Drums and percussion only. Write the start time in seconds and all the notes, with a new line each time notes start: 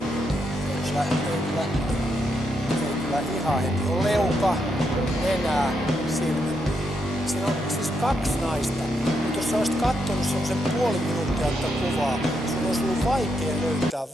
0.30 kick, open hi-hat
1.10 snare, open hi-hat
1.74 kick
1.89 kick, open hi-hat
2.69 snare, open hi-hat
3.49 high tom
4.00 snare
4.13 mid tom
4.30 snare
4.79 snare
4.92 floor tom
5.07 kick, crash
5.87 snare, open hi-hat
6.66 kick, open hi-hat
7.46 snare, open hi-hat
8.10 kick
8.25 kick, open hi-hat
9.05 snare, open hi-hat
9.84 kick, open hi-hat
10.64 snare, open hi-hat
11.28 kick, snare
11.43 kick, crash
12.23 snare, open hi-hat
13.02 kick, open hi-hat
13.81 snare, open hi-hat